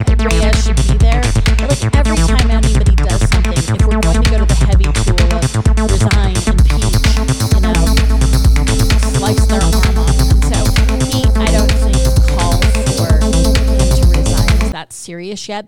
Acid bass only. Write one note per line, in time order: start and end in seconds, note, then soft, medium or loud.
0.07 0.14 A3 loud
0.19 0.29 A3 loud
0.31 0.40 E3 medium
0.42 0.49 A3 medium
0.54 0.60 A3 loud
0.66 0.72 A3 medium
0.77 0.81 C3 loud
0.89 0.93 C3 loud
1.00 1.04 A2 medium
1.12 1.18 D3 medium
1.24 1.30 A2 medium
1.35 1.39 A2 loud
1.47 1.53 A3 loud
1.59 1.65 A3 medium
1.70 1.74 C3 loud
1.82 1.88 A2 medium
1.94 2.00 A3 loud
2.05 2.15 A3 loud
2.17 2.26 E3 medium
2.28 2.35 A3 medium
2.40 2.46 A3 loud
2.52 2.58 A3 medium
2.63 2.67 C3 loud
2.75 2.79 C3 loud
2.86 2.90 A2 medium
2.98 3.04 D3 medium
3.10 3.16 A2 medium
3.21 3.25 A2 loud
3.33 3.39 A3 loud
3.45 3.51 A3 medium
3.56 3.60 C3 loud
3.68 3.74 A2 medium
3.79 3.86 A3 loud
3.91 4.01 A3 loud
4.03 4.12 E3 medium
4.14 4.21 A3 medium
4.26 4.32 A3 loud
4.38 4.44 A3 medium
4.49 4.53 C3 loud
4.61 4.65 C3 loud
4.72 4.76 A2 medium
4.84 4.90 D3 medium
4.96 5.02 A2 medium
5.07 5.11 A2 loud
5.19 5.25 A3 loud
5.31 5.37 A3 medium
5.42 5.46 C3 loud
5.54 5.60 A2 medium
5.65 5.72 A3 loud
5.77 5.87 A3 loud
5.89 5.95 G2 medium
6.00 6.07 A2 loud
6.12 6.18 A2 medium
6.24 6.28 A2 medium
6.35 6.39 A2 medium
6.47 6.51 A3 loud
6.59 6.62 A2 medium
6.70 6.77 D3 medium
6.82 6.88 A2 medium
6.93 6.97 A2 loud
7.05 7.11 A3 loud
7.17 7.23 A3 medium
7.28 7.32 C3 loud
7.40 7.46 A2 medium
7.51 7.58 A3 loud
7.63 7.73 A3 loud
7.75 7.84 E3 medium
7.86 7.93 A3 medium
7.98 8.04 A3 loud
8.10 8.16 A3 medium
8.21 8.25 C3 loud
8.33 8.37 C3 loud
8.45 8.48 A2 medium
8.56 8.63 D3 medium
8.68 8.74 A2 medium
8.79 8.83 A2 loud
8.91 8.97 A3 loud
9.03 9.09 A3 medium
9.14 9.18 C3 loud
9.26 9.32 A2 medium
9.38 9.44 A3 loud
9.49 9.59 A3 loud
9.61 9.71 E3 medium
9.73 9.79 A3 medium
9.84 9.91 A3 loud
9.96 10.02 A3 medium
10.07 10.11 C3 loud
10.19 10.23 C3 loud
10.31 10.35 A2 medium
10.42 10.49 D3 medium
10.54 10.60 A2 medium
10.66 10.69 A2 loud
10.77 10.84 A3 loud
10.89 10.95 A3 medium
11.00 11.04 C3 loud
11.12 11.18 A2 medium
11.24 11.30 A3 loud
11.35 11.45 A3 loud
11.47 11.57 E3 medium
11.59 11.65 A3 medium
11.70 11.77 A3 loud
11.82 11.88 A3 medium
11.93 11.97 C3 loud
12.05 12.09 C3 loud
12.17 12.21 A2 medium
12.28 12.35 D3 medium
12.40 12.46 A2 medium
12.52 12.55 A2 loud
12.63 12.70 A3 loud
12.75 12.81 A3 medium
12.86 12.90 C3 loud
12.98 13.04 A2 medium
13.10 13.16 A3 loud
13.21 13.31 A3 loud
13.33 13.43 E3 medium
13.45 13.51 A3 medium
13.56 13.63 A3 loud
13.68 13.74 A3 medium
13.79 13.83 C3 loud
13.91 13.95 C3 loud
14.03 14.07 A2 medium
14.14 14.21 D3 medium
14.26 14.32 A2 medium
14.38 14.41 A2 loud
14.49 14.56 A3 loud
14.61 14.67 A3 medium